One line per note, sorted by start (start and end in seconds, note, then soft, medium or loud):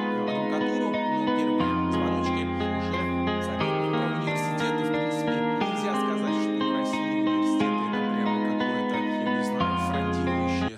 0.00 1.93 G#3 medium
0.00 0.60 B3 soft
0.00 0.27 D#4 soft
0.00 1.60 F4 medium
0.28 0.93 D#4 soft
0.61 1.26 B3 soft
0.94 2.26 D#4 medium
1.27 1.67 B3 soft
1.60 3.61 F2 medium
1.60 3.60 F4 medium
1.93 2.59 G#3 soft
2.26 2.92 C4 soft
2.60 3.26 G#3 soft
2.94 3.68 C4 soft
3.27 3.68 G#3 soft
3.60 5.61 D#3 medium
3.60 5.61 G4 medium
3.93 4.59 A#3 soft
4.27 4.93 D4 soft
4.60 5.26 A#3 soft
4.94 5.67 D4 soft
5.27 5.67 A#3 soft
5.61 7.60 G#3 medium
5.61 7.60 G4 medium
5.94 6.59 C4 soft
6.27 6.93 D#4 soft
6.61 7.26 C4 soft
6.93 8.26 D#4 soft
7.27 7.66 C4 soft
7.60 9.94 G#3 medium
7.60 9.60 F4 medium
7.93 8.59 B3 soft
8.26 8.93 D#4 medium
8.60 9.25 B3 medium
8.94 9.67 D#4 soft
9.27 9.67 B3 soft
9.60 10.69 F2 medium
9.60 10.69 F4 medium
9.94 10.60 G#3 soft
10.27 10.69 C4 soft
10.61 10.69 G#3 soft